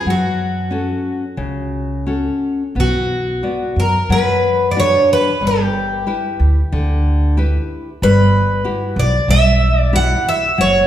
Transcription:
0.05 0.91 F#2 medium
0.05 0.69 F#3 medium
0.10 2.05 F#4 medium
0.71 1.24 C#4 soft
0.71 1.24 F#4 soft
0.71 1.24 A4 soft
1.37 2.27 C#2 medium
1.37 2.04 C#3 medium
2.06 2.62 C#4 soft
2.06 2.62 F#4 soft
2.06 2.62 A4 soft
2.75 3.41 B1 medium
2.75 3.41 B3 medium
2.80 3.81 F#4 medium
3.43 3.97 B3 soft
3.43 3.96 F#4 soft
3.43 3.97 D5 soft
3.76 3.98 F#2 medium
3.76 4.12 A#4 medium
4.09 4.95 F#2 medium
4.09 4.74 F#3 medium
4.09 4.71 B4 medium
4.71 4.77 D5 medium
4.76 5.29 D4 soft
4.76 5.29 F#4 soft
4.76 5.29 B4 soft
4.76 5.09 C#5 loud
5.13 5.45 B4 medium
5.41 6.05 G1 medium
5.41 6.05 G3 medium
5.47 7.68 G4 medium
6.07 6.59 E4 soft
6.07 6.59 G4 soft
6.07 6.60 B4 medium
6.40 6.61 D2 medium
6.72 7.57 D2 medium
6.72 7.36 D3 medium
7.37 7.89 E4 soft
7.37 7.89 G4 soft
7.37 7.89 B4 medium
8.02 8.64 G1 medium
8.02 8.64 G3 medium
8.02 9.00 B4 medium
8.64 9.15 E4 medium
8.64 9.15 F#4 soft
8.64 9.16 G4 medium
8.96 9.17 B1 medium
8.96 9.30 D5 medium
9.28 10.13 B1 medium
9.28 9.91 G3 medium
9.28 9.79 E5 loud
9.79 9.95 D5 loud
9.93 10.46 E4 medium
9.93 10.46 F#4 soft
9.93 10.46 G4 medium
9.93 10.28 F#5 loud
10.29 10.61 E5 medium
10.58 10.87 F#1 medium
10.58 10.87 F#3 medium
10.58 10.87 C#5 medium

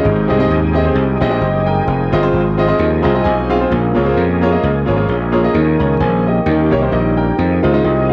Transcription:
0.00 0.71 G#2 medium
0.00 6.42 F3 medium
0.00 3.67 D#4 medium
0.00 1.85 G4 medium
0.00 6.41 G#4 medium
0.04 0.26 G#1 medium
0.04 6.42 G#3 medium
0.04 3.67 C4 medium
0.04 1.86 C4 medium
0.04 3.67 D#4 medium
0.28 0.47 C2 medium
0.28 0.36 C4 medium
0.28 0.37 G4 medium
0.28 0.37 G#4 medium
0.28 0.37 D#5 medium
0.39 0.56 C4 medium
0.39 0.56 G4 medium
0.39 0.56 G#4 medium
0.39 0.56 D#5 medium
0.50 0.89 D#2 medium
0.74 0.82 C4 medium
0.74 0.83 G4 medium
0.74 0.83 G#4 medium
0.74 0.83 D#5 medium
0.84 1.01 C4 medium
0.84 1.01 G4 medium
0.84 1.02 G#4 medium
0.84 1.02 C5 medium
0.95 1.17 C2 medium
1.21 1.39 A#1 medium
1.21 1.28 C4 medium
1.21 1.28 G4 medium
1.21 1.29 G#4 medium
1.21 1.29 D#5 medium
1.29 1.47 C4 medium
1.29 1.39 G4 medium
1.29 1.41 G#4 medium
1.29 1.39 D#5 medium
1.41 1.80 F#1 medium
1.41 1.65 G4 medium
1.41 1.65 D#5 medium
1.67 2.11 A#4 medium
1.67 2.10 G5 medium
1.87 2.09 F1 medium
1.87 5.50 F3 medium
1.87 3.69 C4 medium
1.87 5.51 F4 medium
2.12 2.30 G1 medium
2.12 2.20 C4 medium
2.12 2.20 F4 medium
2.12 2.21 G#4 medium
2.12 2.21 D#5 medium
2.22 2.39 C4 medium
2.22 2.39 F4 medium
2.22 2.39 G#4 medium
2.22 2.39 C5 medium
2.34 2.72 G#1 medium
2.57 2.66 C4 medium
2.57 2.66 F4 medium
2.57 2.66 G#4 medium
2.57 2.66 D#5 medium
2.67 2.84 C4 medium
2.67 2.84 F4 medium
2.67 2.84 G#4 medium
2.67 2.85 D#5 medium
2.79 3.01 D#2 loud
3.02 3.22 C2 medium
3.02 3.11 C4 medium
3.02 3.11 F4 medium
3.02 3.11 G#4 medium
3.02 3.12 D#5 medium
3.02 3.23 A#5 medium
3.14 3.31 C4 medium
3.14 3.31 F4 medium
3.14 3.31 G#4 medium
3.14 3.31 D#5 medium
3.24 3.64 B1 medium
3.24 3.48 G#5 medium
3.50 3.57 C4 medium
3.50 3.58 F4 medium
3.50 3.58 G#4 medium
3.50 3.58 F5 medium
3.59 3.70 C4 medium
3.59 3.70 F4 medium
3.59 3.71 G#4 medium
3.59 3.71 C5 medium
3.70 3.93 A#1 medium
3.70 4.38 A#2 medium
3.70 7.34 A#3 medium
3.70 5.52 A#3 medium
3.70 7.34 C#4 medium
3.95 4.14 C#2 medium
3.95 4.03 A#3 medium
3.95 4.03 F4 medium
3.95 4.03 G#4 medium
3.95 4.04 C#5 medium
4.05 4.22 A#3 medium
4.05 4.22 F4 medium
4.05 4.22 G#4 medium
4.05 4.23 C5 medium
4.17 4.56 F2 medium
4.41 4.49 A#3 medium
4.41 4.50 F4 medium
4.41 4.49 G#4 medium
4.41 4.50 C#5 medium
4.51 4.68 A#3 medium
4.51 4.68 F4 medium
4.51 4.68 G#4 medium
4.51 4.68 D#5 medium
4.63 4.84 C#2 medium
4.86 5.05 G#1 medium
4.86 4.94 A#3 medium
4.86 4.95 F4 medium
4.86 4.95 G#4 medium
4.86 4.95 C#5 medium
4.96 5.13 A#3 medium
4.96 5.13 F4 medium
4.96 5.14 G#4 medium
4.96 5.14 C#5 medium
5.09 5.47 A#1 medium
5.32 5.40 A#3 medium
5.32 5.40 F4 medium
5.32 5.41 G#4 medium
5.32 5.41 C#5 medium
5.43 5.54 A#3 medium
5.43 5.54 F4 medium
5.43 5.54 G#4 medium
5.43 5.54 D#5 medium
5.53 5.76 D#2 medium
5.53 6.21 D#3 medium
5.53 7.36 D#3 medium
5.53 7.36 A#3 medium
5.53 8.13 D#4 medium
5.79 5.97 C#2 medium
5.79 5.99 C#5 soft
5.79 5.99 A#5 medium
6.00 6.39 A#1 medium
6.00 6.25 C5 medium
6.00 6.24 G#5 medium
6.27 6.70 G4 medium
6.27 6.70 D#5 medium
6.45 6.73 D#2 loud
6.45 7.13 D#3 medium
6.45 7.36 G3 medium
6.45 7.37 G3 soft
6.45 7.37 G4 medium
6.70 6.89 C2 medium
6.70 6.78 A#3 medium
6.70 6.79 D#4 medium
6.70 6.79 G4 medium
6.70 6.79 C#5 medium
6.81 6.97 A#3 medium
6.81 6.97 D#4 medium
6.81 6.91 G4 medium
6.81 6.92 C5 medium
6.92 7.31 A#1 medium
6.92 7.17 G4 soft
6.92 7.16 D#5 medium
7.17 7.61 A#4 medium
7.17 7.61 G5 medium
7.38 7.60 F2 medium
7.38 8.13 D#3 medium
7.38 8.13 F3 medium
7.38 8.13 C4 medium
7.38 8.13 D#4 medium
7.38 8.13 F4 medium
7.38 8.13 G#4 medium
7.62 7.81 C#2 medium
7.62 7.70 G#3 medium
7.62 7.70 D#4 medium
7.62 7.70 F4 medium
7.62 7.71 C5 medium
7.72 7.89 G#3 medium
7.72 7.89 D#4 medium
7.72 7.89 F4 medium
7.72 7.82 D#5 medium
7.84 8.13 C2 medium
7.84 8.08 G4 medium
7.84 8.08 D#5 medium
8.09 8.13 F5 medium

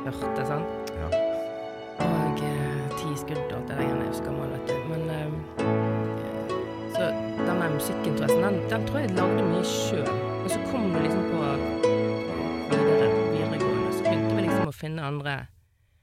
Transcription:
0.00 1.94 A2 soft
0.00 1.94 B2 medium
0.00 1.94 E3 soft
0.00 1.94 G3 medium
0.00 0.12 A3 soft
0.00 5.55 A3 soft
0.00 0.13 C#4 soft
0.00 1.07 C#4 medium
0.00 0.18 E4 medium
0.00 0.13 G4 medium
0.21 1.89 A3 medium
0.21 1.89 C#4 soft
0.21 1.90 G4 medium
0.21 3.74 F#5 medium
1.12 2.00 E4 medium
1.98 3.74 D2 soft
1.98 3.74 A2 soft
1.98 3.76 D3 medium
1.98 3.69 D3 soft
1.98 3.76 F#3 medium
1.98 3.69 A3 medium
1.98 2.90 D4 medium
1.98 3.70 F#4 medium
2.91 3.35 C#4 medium
3.35 4.65 B3 soft
3.77 5.55 E2 soft
3.77 5.57 B2 medium
3.77 5.55 B2 soft
3.77 5.57 E3 medium
3.77 5.50 A3 medium
3.77 5.50 B3 soft
3.77 5.57 E4 medium
3.77 5.50 E4 medium
4.69 5.59 B4 medium
5.57 6.89 A2 soft
5.57 9.15 A2 medium
5.57 6.22 A2 medium
5.57 6.89 E3 soft
5.57 7.29 A3 medium
5.57 14.64 A3 medium
5.57 7.29 B3 soft
5.57 7.29 C#4 medium
5.57 6.49 A4 medium
5.57 12.67 C#5 medium
5.57 14.64 E5 soft
5.57 9.13 B5 medium
6.04 6.93 C#4 soft
6.26 6.90 A2 medium
6.49 7.83 E4 soft
6.49 6.61 F#4 medium
6.94 7.35 A2 medium
6.94 8.27 C#4 soft
6.94 8.32 E4 medium
7.37 9.12 A2 medium
7.37 9.07 A3 medium
7.37 9.08 B3 medium
7.37 8.71 B3 soft
7.37 9.08 C#4 medium
7.84 10.05 E4 medium
8.28 9.61 C#4 soft
8.28 9.17 B4 medium
8.72 10.92 B3 soft
9.16 12.71 A2 medium
9.16 10.46 A2 medium
9.16 9.79 A2 medium
9.16 10.46 E3 soft
9.16 10.85 A3 medium
9.16 10.85 B3 medium
9.16 10.85 C#4 medium
9.16 10.06 A4 medium
9.16 14.64 C#6 medium
9.61 10.49 C#4 soft
9.84 10.46 A2 medium
10.05 11.38 E4 medium
10.05 10.51 F#4 medium
10.50 11.38 F#2 medium
10.50 11.82 C#4 medium
10.50 11.87 E4 medium
10.93 12.62 A3 medium
10.93 12.27 B3 soft
10.93 12.62 B3 medium
10.93 12.62 E4 medium
11.38 11.79 E2 medium
11.38 13.59 E4 medium
11.82 12.23 A2 medium
11.82 13.15 C#4 medium
11.82 12.67 B4 medium
12.27 12.68 E2 medium
12.27 12.80 B3 soft
12.70 13.99 A2 medium
12.70 13.33 A2 loud
12.70 14.64 A2 medium
12.70 13.99 E3 medium
12.70 14.38 G3 medium
12.70 14.38 A3 medium
12.70 14.38 C#4 medium
12.70 13.60 A4 medium
12.70 14.64 A5 medium
13.15 14.02 C#4 medium
13.36 13.99 A2 medium
13.59 14.64 E4 medium
13.59 14.01 F#4 medium
14.03 14.44 A2 medium
14.03 14.64 C#4 medium
14.03 14.64 E4 medium
14.47 14.64 A2 medium
14.47 14.64 G3 medium
14.47 14.64 A3 medium
14.47 14.64 C#4 medium

